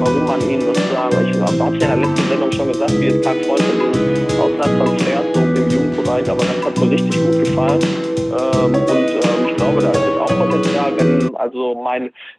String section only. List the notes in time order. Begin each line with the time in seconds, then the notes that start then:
Already playing: B2 E3 G3 D4
1.46 A3 C4 G4
2.88 C#3 E3 G#3 B3
5.36 E3 G3 D4
7.12 A3 C4
8.52 B2 C#3 E3 G#3
10.99 E3 G3 D4